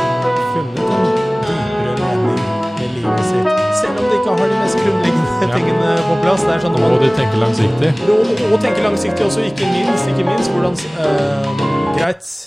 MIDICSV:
0, 0, Header, 1, 7, 480
1, 0, Start_track
1, 0, Tempo, 400534
1, 917, Time_signature, 3, 2, 24, 8
1, 14443, End_track
2, 0, Start_track
2, 0, Title_t, "Trumpet"
2, 0, Program_c, 0, 56
2, 0, Note_on_c, 0, 64, 96
2, 248, Note_off_c, 0, 64, 0
2, 295, Note_on_c, 0, 71, 94
2, 729, Note_off_c, 0, 71, 0
2, 954, Note_on_c, 0, 69, 91
2, 1747, Note_on_c, 0, 68, 95
2, 1765, Note_off_c, 0, 69, 0
2, 2378, Note_off_c, 0, 68, 0
2, 2393, Note_on_c, 0, 66, 86
2, 2714, Note_on_c, 0, 64, 97
2, 2732, Note_off_c, 0, 66, 0
2, 3282, Note_off_c, 0, 64, 0
2, 3666, Note_on_c, 0, 66, 95
2, 4096, Note_off_c, 0, 66, 0
2, 4141, Note_on_c, 0, 75, 123
2, 4573, Note_off_c, 0, 75, 0
2, 4619, Note_on_c, 0, 73, 90
2, 4689, Note_off_c, 0, 73, 0
2, 4797, Note_on_c, 0, 71, 103
2, 5068, Note_off_c, 0, 71, 0
2, 5112, Note_on_c, 0, 69, 101
2, 6049, Note_on_c, 0, 71, 95
2, 6067, Note_off_c, 0, 69, 0
2, 6519, Note_off_c, 0, 71, 0
2, 6704, Note_on_c, 0, 69, 88
2, 7023, Note_on_c, 0, 68, 103
2, 7041, Note_off_c, 0, 69, 0
2, 7655, Note_off_c, 0, 68, 0
2, 7686, Note_on_c, 0, 68, 97
2, 7953, Note_off_c, 0, 68, 0
2, 7973, Note_on_c, 0, 69, 101
2, 9353, Note_off_c, 0, 69, 0
2, 14443, End_track
3, 0, Start_track
3, 0, Title_t, "Grand piano"
3, 0, Program_c, 1, 0
3, 0, Note_on_c, 1, 54, 62
3, 0, Note_on_c, 1, 59, 62
3, 0, Note_on_c, 1, 64, 57
3, 0, Note_on_c, 1, 68, 70
3, 815, Note_off_c, 1, 54, 0
3, 816, Note_off_c, 1, 59, 0
3, 821, Note_off_c, 1, 64, 0
3, 825, Note_off_c, 1, 68, 0
3, 917, Note_on_c, 1, 54, 67
3, 927, Note_on_c, 1, 59, 63
3, 932, Note_on_c, 1, 64, 61
3, 938, Note_on_c, 1, 71, 72
3, 2257, Note_off_c, 1, 54, 0
3, 2262, Note_off_c, 1, 59, 0
3, 2264, Note_off_c, 1, 64, 0
3, 2267, Note_off_c, 1, 71, 0
3, 2678, Note_on_c, 1, 54, 70
3, 2681, Note_on_c, 1, 59, 67
3, 2691, Note_on_c, 1, 64, 61
3, 2695, Note_on_c, 1, 68, 81
3, 2826, Note_off_c, 1, 54, 0
3, 2828, Note_off_c, 1, 59, 0
3, 2832, Note_off_c, 1, 64, 0
3, 2835, Note_off_c, 1, 68, 0
3, 3632, Note_on_c, 1, 52, 65
3, 3635, Note_on_c, 1, 57, 59
3, 3645, Note_on_c, 1, 63, 60
3, 3650, Note_on_c, 1, 68, 69
3, 3783, Note_off_c, 1, 52, 0
3, 3784, Note_off_c, 1, 57, 0
3, 3790, Note_off_c, 1, 63, 0
3, 3792, Note_off_c, 1, 68, 0
3, 4591, Note_on_c, 1, 56, 71
3, 4596, Note_on_c, 1, 61, 62
3, 4605, Note_on_c, 1, 66, 67
3, 4613, Note_on_c, 1, 71, 77
3, 4743, Note_off_c, 1, 56, 0
3, 4745, Note_off_c, 1, 61, 0
3, 4750, Note_off_c, 1, 66, 0
3, 4754, Note_off_c, 1, 71, 0
3, 5557, Note_on_c, 1, 54, 71
3, 5564, Note_on_c, 1, 59, 64
3, 5572, Note_on_c, 1, 64, 61
3, 5578, Note_on_c, 1, 69, 79
3, 6169, Note_off_c, 1, 54, 0
3, 6172, Note_off_c, 1, 59, 0
3, 6176, Note_off_c, 1, 64, 0
3, 6179, Note_off_c, 1, 69, 0
3, 6203, Note_on_c, 1, 54, 55
3, 6205, Note_on_c, 1, 59, 54
3, 6214, Note_on_c, 1, 64, 52
3, 6224, Note_on_c, 1, 68, 60
3, 6481, Note_off_c, 1, 54, 0
3, 6482, Note_off_c, 1, 59, 0
3, 6486, Note_off_c, 1, 64, 0
3, 6491, Note_off_c, 1, 68, 0
3, 6683, Note_on_c, 1, 54, 61
3, 6692, Note_on_c, 1, 59, 59
3, 6700, Note_on_c, 1, 64, 52
3, 6701, Note_on_c, 1, 68, 70
3, 6961, Note_off_c, 1, 54, 0
3, 6965, Note_off_c, 1, 59, 0
3, 6969, Note_off_c, 1, 64, 0
3, 6969, Note_off_c, 1, 68, 0
3, 7639, Note_on_c, 1, 54, 62
3, 7644, Note_on_c, 1, 59, 57
3, 7653, Note_on_c, 1, 64, 54
3, 7658, Note_on_c, 1, 68, 65
3, 7918, Note_off_c, 1, 54, 0
3, 7921, Note_off_c, 1, 59, 0
3, 7925, Note_off_c, 1, 64, 0
3, 7928, Note_off_c, 1, 68, 0
3, 8117, Note_on_c, 1, 51, 70
3, 8124, Note_on_c, 1, 56, 60
3, 8131, Note_on_c, 1, 61, 67
3, 8136, Note_on_c, 1, 65, 73
3, 8397, Note_off_c, 1, 51, 0
3, 8401, Note_off_c, 1, 56, 0
3, 8404, Note_off_c, 1, 61, 0
3, 8407, Note_off_c, 1, 65, 0
3, 9081, Note_on_c, 1, 51, 57
3, 9086, Note_on_c, 1, 56, 54
3, 9096, Note_on_c, 1, 61, 50
3, 9100, Note_on_c, 1, 65, 67
3, 9359, Note_off_c, 1, 51, 0
3, 9362, Note_off_c, 1, 56, 0
3, 9366, Note_off_c, 1, 61, 0
3, 9368, Note_off_c, 1, 65, 0
3, 9577, Note_on_c, 1, 55, 59
3, 9578, Note_on_c, 1, 60, 54
3, 9590, Note_on_c, 1, 65, 51
3, 9592, Note_on_c, 1, 68, 66
3, 9847, Note_off_c, 1, 55, 0
3, 9848, Note_off_c, 1, 60, 0
3, 9853, Note_off_c, 1, 65, 0
3, 9855, Note_off_c, 1, 68, 0
3, 10103, Note_on_c, 1, 63, 55
3, 10104, Note_on_c, 1, 75, 67
3, 10373, Note_off_c, 1, 63, 0
3, 10374, Note_off_c, 1, 75, 0
3, 10384, Note_on_c, 1, 77, 89
3, 10386, Note_on_c, 1, 65, 71
3, 10387, Note_on_c, 1, 72, 74
3, 10387, Note_on_c, 1, 73, 75
3, 10521, Note_on_c, 1, 51, 47
3, 10527, Note_on_c, 1, 56, 48
3, 10530, Note_on_c, 1, 61, 47
3, 10531, Note_off_c, 1, 77, 0
3, 10532, Note_off_c, 1, 65, 0
3, 10532, Note_off_c, 1, 72, 0
3, 10532, Note_off_c, 1, 73, 0
3, 10540, Note_on_c, 1, 63, 57
3, 10583, Note_on_c, 1, 72, 55
3, 10591, Note_on_c, 1, 65, 44
3, 10591, Note_on_c, 1, 68, 44
3, 10592, Note_on_c, 1, 60, 43
3, 10799, Note_off_c, 1, 51, 0
3, 10802, Note_off_c, 1, 56, 0
3, 10804, Note_off_c, 1, 61, 0
3, 10809, Note_off_c, 1, 63, 0
3, 10853, Note_off_c, 1, 72, 0
3, 10857, Note_off_c, 1, 60, 0
3, 10857, Note_off_c, 1, 65, 0
3, 10857, Note_off_c, 1, 68, 0
3, 10873, Note_on_c, 1, 77, 70
3, 10877, Note_on_c, 1, 73, 60
3, 10881, Note_on_c, 1, 65, 65
3, 10881, Note_on_c, 1, 72, 63
3, 11015, Note_on_c, 1, 49, 54
3, 11016, Note_off_c, 1, 77, 0
3, 11018, Note_off_c, 1, 73, 0
3, 11020, Note_off_c, 1, 65, 0
3, 11020, Note_off_c, 1, 72, 0
3, 11020, Note_on_c, 1, 55, 50
3, 11029, Note_on_c, 1, 60, 51
3, 11033, Note_on_c, 1, 63, 59
3, 11286, Note_off_c, 1, 49, 0
3, 11289, Note_off_c, 1, 55, 0
3, 11293, Note_off_c, 1, 60, 0
3, 11295, Note_off_c, 1, 63, 0
3, 11538, Note_on_c, 1, 79, 77
3, 11540, Note_on_c, 1, 67, 56
3, 11811, Note_off_c, 1, 67, 0
3, 11811, Note_off_c, 1, 79, 0
3, 11832, Note_on_c, 1, 80, 99
3, 11836, Note_on_c, 1, 73, 80
3, 11838, Note_on_c, 1, 68, 80
3, 11838, Note_on_c, 1, 77, 80
3, 11959, Note_on_c, 1, 49, 59
3, 11970, Note_on_c, 1, 55, 53
3, 11974, Note_on_c, 1, 60, 54
3, 11975, Note_off_c, 1, 80, 0
3, 11977, Note_off_c, 1, 73, 0
3, 11978, Note_off_c, 1, 77, 0
3, 11979, Note_off_c, 1, 68, 0
3, 11981, Note_on_c, 1, 63, 64
3, 12012, Note_on_c, 1, 77, 59
3, 12015, Note_on_c, 1, 65, 46
3, 12017, Note_on_c, 1, 72, 44
3, 12017, Note_on_c, 1, 73, 52
3, 12238, Note_off_c, 1, 49, 0
3, 12244, Note_off_c, 1, 55, 0
3, 12246, Note_off_c, 1, 60, 0
3, 12250, Note_off_c, 1, 63, 0
3, 12282, Note_off_c, 1, 77, 0
3, 12286, Note_off_c, 1, 73, 0
3, 12289, Note_off_c, 1, 65, 0
3, 12290, Note_off_c, 1, 72, 0
3, 12300, Note_on_c, 1, 77, 69
3, 12302, Note_on_c, 1, 80, 102
3, 12303, Note_on_c, 1, 73, 81
3, 12307, Note_on_c, 1, 68, 80
3, 12392, Note_off_c, 1, 77, 0
3, 12394, Note_off_c, 1, 80, 0
3, 12395, Note_off_c, 1, 73, 0
3, 12397, Note_off_c, 1, 68, 0
3, 12444, Note_on_c, 1, 53, 69
3, 12451, Note_on_c, 1, 58, 65
3, 12453, Note_on_c, 1, 63, 57
3, 12460, Note_on_c, 1, 67, 67
3, 12721, Note_off_c, 1, 53, 0
3, 12724, Note_off_c, 1, 58, 0
3, 12725, Note_off_c, 1, 63, 0
3, 12729, Note_off_c, 1, 67, 0
3, 13228, Note_on_c, 1, 51, 69
3, 13233, Note_on_c, 1, 56, 67
3, 13240, Note_on_c, 1, 61, 64
3, 13246, Note_on_c, 1, 67, 79
3, 13381, Note_off_c, 1, 51, 0
3, 13384, Note_off_c, 1, 56, 0
3, 13387, Note_off_c, 1, 61, 0
3, 13390, Note_off_c, 1, 67, 0
3, 13741, Note_on_c, 1, 83, 87
3, 13882, Note_on_c, 1, 51, 64
3, 13890, Note_off_c, 1, 83, 0
3, 13891, Note_on_c, 1, 56, 59
3, 13891, Note_on_c, 1, 61, 60
3, 13898, Note_on_c, 1, 65, 70
3, 13933, Note_on_c, 1, 84, 94
3, 14209, Note_off_c, 1, 84, 0
3, 14222, Note_on_c, 1, 80, 92
3, 14371, Note_off_c, 1, 80, 0
3, 14443, Note_off_c, 1, 51, 0
3, 14443, Note_off_c, 1, 56, 0
3, 14443, Note_off_c, 1, 61, 0
3, 14443, Note_off_c, 1, 65, 0
3, 14443, End_track
4, 0, Start_track
4, 0, Title_t, "Trombone"
4, 0, Program_c, 2, 57
4, 0, Note_on_c, 2, 52, 69
4, 239, Note_off_c, 2, 52, 0
4, 276, Note_on_c, 2, 59, 81
4, 718, Note_off_c, 2, 59, 0
4, 931, Note_on_c, 2, 57, 84
4, 1726, Note_on_c, 2, 56, 82
4, 1744, Note_off_c, 2, 57, 0
4, 2367, Note_off_c, 2, 56, 0
4, 2373, Note_on_c, 2, 54, 74
4, 2689, Note_on_c, 2, 52, 81
4, 2707, Note_off_c, 2, 54, 0
4, 3269, Note_off_c, 2, 52, 0
4, 3640, Note_on_c, 2, 54, 79
4, 4082, Note_off_c, 2, 54, 0
4, 4127, Note_on_c, 2, 63, 86
4, 4565, Note_off_c, 2, 63, 0
4, 4609, Note_on_c, 2, 61, 80
4, 4681, Note_off_c, 2, 61, 0
4, 4772, Note_on_c, 2, 59, 81
4, 5055, Note_off_c, 2, 59, 0
4, 5083, Note_on_c, 2, 57, 85
4, 6041, Note_on_c, 2, 59, 95
4, 6059, Note_off_c, 2, 57, 0
4, 6515, Note_off_c, 2, 59, 0
4, 6691, Note_on_c, 2, 57, 82
4, 6998, Note_on_c, 2, 56, 81
4, 7016, Note_off_c, 2, 57, 0
4, 7638, Note_off_c, 2, 56, 0
4, 7645, Note_on_c, 2, 56, 80
4, 7931, Note_off_c, 2, 56, 0
4, 7955, Note_on_c, 2, 57, 85
4, 9343, Note_off_c, 2, 57, 0
4, 14443, End_track
5, 0, Start_track
5, 0, Title_t, "Upright bass"
5, 0, Program_c, 3, 32
5, 0, Note_on_c, 3, 35, 89
5, 416, Note_off_c, 3, 35, 0
5, 428, Note_on_c, 3, 33, 93
5, 898, Note_off_c, 3, 33, 0
5, 906, Note_on_c, 3, 35, 84
5, 1071, Note_off_c, 3, 35, 0
5, 1071, Note_on_c, 3, 32, 56
5, 1219, Note_off_c, 3, 32, 0
5, 1381, Note_on_c, 3, 37, 90
5, 1855, Note_off_c, 3, 37, 0
5, 1872, Note_on_c, 3, 39, 91
5, 2336, Note_off_c, 3, 39, 0
5, 2343, Note_on_c, 3, 40, 89
5, 2816, Note_off_c, 3, 40, 0
5, 2823, Note_on_c, 3, 44, 88
5, 3296, Note_off_c, 3, 44, 0
5, 3316, Note_on_c, 3, 40, 93
5, 3783, Note_off_c, 3, 40, 0
5, 3788, Note_on_c, 3, 42, 78
5, 4259, Note_off_c, 3, 42, 0
5, 4273, Note_on_c, 3, 44, 92
5, 4742, Note_off_c, 3, 44, 0
5, 4759, Note_on_c, 3, 40, 91
5, 5225, Note_off_c, 3, 40, 0
5, 5240, Note_on_c, 3, 37, 86
5, 5705, Note_off_c, 3, 37, 0
5, 5725, Note_on_c, 3, 32, 94
5, 6187, Note_off_c, 3, 32, 0
5, 6197, Note_on_c, 3, 33, 89
5, 6664, Note_off_c, 3, 33, 0
5, 6687, Note_on_c, 3, 35, 83
5, 6972, Note_off_c, 3, 35, 0
5, 7158, Note_on_c, 3, 37, 95
5, 7624, Note_off_c, 3, 37, 0
5, 7634, Note_on_c, 3, 39, 97
5, 8101, Note_off_c, 3, 39, 0
5, 8112, Note_on_c, 3, 41, 89
5, 8581, Note_off_c, 3, 41, 0
5, 8593, Note_on_c, 3, 44, 93
5, 9061, Note_off_c, 3, 44, 0
5, 9069, Note_on_c, 3, 47, 97
5, 9539, Note_off_c, 3, 47, 0
5, 9546, Note_on_c, 3, 46, 77
5, 10018, Note_off_c, 3, 46, 0
5, 10031, Note_on_c, 3, 44, 91
5, 10323, Note_off_c, 3, 44, 0
5, 10507, Note_on_c, 3, 41, 88
5, 10978, Note_off_c, 3, 41, 0
5, 10990, Note_on_c, 3, 37, 80
5, 11459, Note_off_c, 3, 37, 0
5, 11479, Note_on_c, 3, 34, 83
5, 11944, Note_off_c, 3, 34, 0
5, 11956, Note_on_c, 3, 36, 93
5, 12423, Note_off_c, 3, 36, 0
5, 12432, Note_on_c, 3, 37, 89
5, 12724, Note_off_c, 3, 37, 0
5, 12908, Note_on_c, 3, 39, 89
5, 13379, Note_off_c, 3, 39, 0
5, 13392, Note_on_c, 3, 44, 94
5, 13859, Note_off_c, 3, 44, 0
5, 13866, Note_on_c, 3, 41, 84
5, 14338, Note_off_c, 3, 41, 0
5, 14349, Note_on_c, 3, 37, 88
5, 14443, Note_off_c, 3, 37, 0
5, 14443, End_track
6, 0, Start_track
6, 0, Title_t, "Muted upright bass strokes"
6, 12740, Note_on_c, 9, 29, 37
6, 12860, Note_off_c, 9, 29, 0
6, 14443, End_track
7, 0, Start_track
7, 0, Title_t, "Drums"
7, 263, Note_on_c, 9, 51, 43
7, 383, Note_off_c, 9, 51, 0
7, 434, Note_on_c, 9, 51, 54
7, 554, Note_off_c, 9, 51, 0
7, 918, Note_on_c, 9, 51, 56
7, 1038, Note_off_c, 9, 51, 0
7, 1076, Note_on_c, 9, 38, 30
7, 1195, Note_off_c, 9, 38, 0
7, 1236, Note_on_c, 9, 38, 42
7, 1356, Note_off_c, 9, 38, 0
7, 1394, Note_on_c, 9, 44, 54
7, 1394, Note_on_c, 9, 51, 69
7, 1514, Note_off_c, 9, 44, 0
7, 1514, Note_off_c, 9, 51, 0
7, 1708, Note_on_c, 9, 36, 81
7, 1708, Note_on_c, 9, 49, 70
7, 1828, Note_off_c, 9, 36, 0
7, 1828, Note_off_c, 9, 49, 0
7, 2359, Note_on_c, 9, 51, 57
7, 2479, Note_off_c, 9, 51, 0
7, 2839, Note_on_c, 9, 44, 59
7, 2839, Note_on_c, 9, 51, 71
7, 2959, Note_off_c, 9, 44, 0
7, 2959, Note_off_c, 9, 51, 0
7, 3149, Note_on_c, 9, 51, 47
7, 3269, Note_off_c, 9, 51, 0
7, 3320, Note_on_c, 9, 51, 55
7, 3440, Note_off_c, 9, 51, 0
7, 3803, Note_on_c, 9, 51, 62
7, 3923, Note_off_c, 9, 51, 0
7, 4282, Note_on_c, 9, 44, 54
7, 4282, Note_on_c, 9, 51, 72
7, 4401, Note_off_c, 9, 44, 0
7, 4401, Note_off_c, 9, 51, 0
7, 4589, Note_on_c, 9, 36, 45
7, 4589, Note_on_c, 9, 51, 44
7, 4709, Note_off_c, 9, 36, 0
7, 4709, Note_off_c, 9, 51, 0
7, 4764, Note_on_c, 9, 51, 62
7, 4883, Note_off_c, 9, 51, 0
7, 5241, Note_on_c, 9, 51, 62
7, 5361, Note_off_c, 9, 51, 0
7, 5404, Note_on_c, 9, 38, 29
7, 5524, Note_off_c, 9, 38, 0
7, 5558, Note_on_c, 9, 38, 43
7, 5678, Note_off_c, 9, 38, 0
7, 5722, Note_on_c, 9, 44, 66
7, 5722, Note_on_c, 9, 51, 67
7, 5842, Note_off_c, 9, 44, 0
7, 5842, Note_off_c, 9, 51, 0
7, 6033, Note_on_c, 9, 38, 80
7, 6033, Note_on_c, 9, 51, 61
7, 6153, Note_off_c, 9, 38, 0
7, 6153, Note_off_c, 9, 51, 0
7, 6202, Note_on_c, 9, 44, 50
7, 6322, Note_off_c, 9, 44, 0
7, 6509, Note_on_c, 9, 36, 59
7, 6509, Note_on_c, 9, 51, 45
7, 6629, Note_off_c, 9, 36, 0
7, 6629, Note_off_c, 9, 51, 0
7, 6676, Note_on_c, 9, 51, 54
7, 6795, Note_off_c, 9, 51, 0
7, 7153, Note_on_c, 9, 44, 63
7, 7153, Note_on_c, 9, 51, 68
7, 7273, Note_off_c, 9, 44, 0
7, 7273, Note_off_c, 9, 51, 0
7, 7464, Note_on_c, 9, 51, 46
7, 7584, Note_off_c, 9, 51, 0
7, 7631, Note_on_c, 9, 51, 53
7, 7751, Note_off_c, 9, 51, 0
7, 8112, Note_on_c, 9, 51, 61
7, 8232, Note_off_c, 9, 51, 0
7, 8423, Note_on_c, 9, 38, 37
7, 8543, Note_off_c, 9, 38, 0
7, 8593, Note_on_c, 9, 51, 64
7, 8712, Note_off_c, 9, 51, 0
7, 8755, Note_on_c, 9, 38, 28
7, 8874, Note_off_c, 9, 38, 0
7, 8915, Note_on_c, 9, 38, 43
7, 9035, Note_off_c, 9, 38, 0
7, 9076, Note_on_c, 9, 44, 58
7, 9076, Note_on_c, 9, 51, 60
7, 9196, Note_off_c, 9, 44, 0
7, 9196, Note_off_c, 9, 51, 0
7, 9387, Note_on_c, 9, 51, 48
7, 9507, Note_off_c, 9, 51, 0
7, 9549, Note_on_c, 9, 51, 56
7, 9669, Note_off_c, 9, 51, 0
7, 9862, Note_on_c, 9, 38, 47
7, 9982, Note_off_c, 9, 38, 0
7, 10030, Note_on_c, 9, 44, 64
7, 10030, Note_on_c, 9, 51, 69
7, 10150, Note_off_c, 9, 44, 0
7, 10150, Note_off_c, 9, 51, 0
7, 10346, Note_on_c, 9, 51, 45
7, 10465, Note_off_c, 9, 51, 0
7, 10512, Note_on_c, 9, 51, 50
7, 10632, Note_off_c, 9, 51, 0
7, 10990, Note_on_c, 9, 51, 51
7, 11109, Note_off_c, 9, 51, 0
7, 11474, Note_on_c, 9, 44, 52
7, 11474, Note_on_c, 9, 51, 73
7, 11594, Note_off_c, 9, 44, 0
7, 11594, Note_off_c, 9, 51, 0
7, 11632, Note_on_c, 9, 38, 30
7, 11751, Note_off_c, 9, 38, 0
7, 11784, Note_on_c, 9, 51, 41
7, 11794, Note_on_c, 9, 38, 45
7, 11904, Note_off_c, 9, 51, 0
7, 11913, Note_off_c, 9, 38, 0
7, 11955, Note_on_c, 9, 51, 50
7, 12075, Note_off_c, 9, 51, 0
7, 12435, Note_on_c, 9, 38, 35
7, 12435, Note_on_c, 9, 51, 59
7, 12555, Note_off_c, 9, 38, 0
7, 12555, Note_off_c, 9, 51, 0
7, 12748, Note_on_c, 9, 36, 49
7, 12868, Note_off_c, 9, 36, 0
7, 12922, Note_on_c, 9, 44, 50
7, 12922, Note_on_c, 9, 51, 73
7, 13042, Note_off_c, 9, 44, 0
7, 13042, Note_off_c, 9, 51, 0
7, 13227, Note_on_c, 9, 51, 46
7, 13346, Note_off_c, 9, 51, 0
7, 13398, Note_on_c, 9, 51, 53
7, 13518, Note_off_c, 9, 51, 0
7, 13706, Note_on_c, 9, 51, 46
7, 13826, Note_off_c, 9, 51, 0
7, 13882, Note_on_c, 9, 51, 58
7, 14002, Note_off_c, 9, 51, 0
7, 14189, Note_on_c, 9, 36, 43
7, 14309, Note_off_c, 9, 36, 0
7, 14358, Note_on_c, 9, 44, 60
7, 14358, Note_on_c, 9, 51, 71
7, 14443, Note_off_c, 9, 44, 0
7, 14443, Note_off_c, 9, 51, 0
7, 14443, End_track
0, 0, End_of_file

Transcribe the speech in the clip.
funnet en dypere mening med livet sitt, selv om de ikke har de mest grunnleggende ja. tingene på plass. Sånn og man, de tenker langsiktig. Og, og, tenker langsiktig også, ikke minst. Ikke minst hvordan øh, Greit.